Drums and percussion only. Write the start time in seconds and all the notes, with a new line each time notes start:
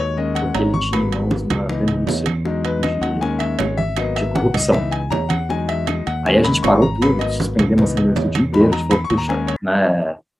0.17 high conga
0.36 high conga, high timbale
0.55 high conga, high timbale, low timbale
0.74 high conga
0.93 high bongo, high timbale, claves
1.12 high conga, high timbale
1.31 high bongo, high conga, low timbale
1.50 high conga, low conga, high timbale, claves
1.69 high bongo, high conga
1.88 high conga, high timbale
2.07 high bongo, low bongo, high conga, low timbale
2.26 high conga, high timbale, claves
2.46 high bongo, high conga
2.65 high bongo, high conga, high timbale
2.83 high bongo, high conga, high timbale, low timbale, claves
3.03 high conga, high timbale
3.22 high bongo, high conga
3.40 high bongo, high conga, high timbale
3.59 high bongo, low bongo, high conga, high timbale, low timbale, claves
3.78 high bongo, high conga
3.97 high bongo, high conga, high timbale, claves
4.16 high conga, high timbale
4.35 high bongo, high conga, low timbale
4.54 high conga, low conga, high timbale, claves
4.73 high bongo, high conga, low conga
4.92 high conga, high timbale
5.11 high bongo, low bongo, high conga, low timbale
5.30 high conga, high timbale, claves
5.49 high bongo, high conga
5.69 high bongo, high conga, high timbale
5.87 high bongo, high conga, high timbale, low timbale, claves
6.06 high conga, high timbale
6.25 high bongo, high conga
6.45 high bongo, high conga, high timbale
6.64 high bongo, low bongo, high conga, high timbale, low timbale, claves
6.83 high bongo, high conga
7.02 high bongo, high conga, high timbale, claves
7.21 high conga, high timbale
7.40 high bongo, high conga, low timbale
7.59 high conga, low conga, high timbale, claves
7.78 high bongo, high conga, low conga
7.97 high conga, high timbale
8.15 high bongo, low bongo, high conga, low timbale
8.35 high conga, high timbale, claves
8.54 high bongo
8.73 high bongo, high conga, high timbale
8.91 high bongo, high conga, high timbale, low timbale, claves
9.10 high conga, high timbale
9.30 high bongo, high conga
9.48 high bongo, high conga, high timbale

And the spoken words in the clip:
porque ele tinha em mãos uma denúncia de de corrupção. Aí a gente parou tudo, suspendemos as reuniões do dia inteiro, a gente falou, puxa, né,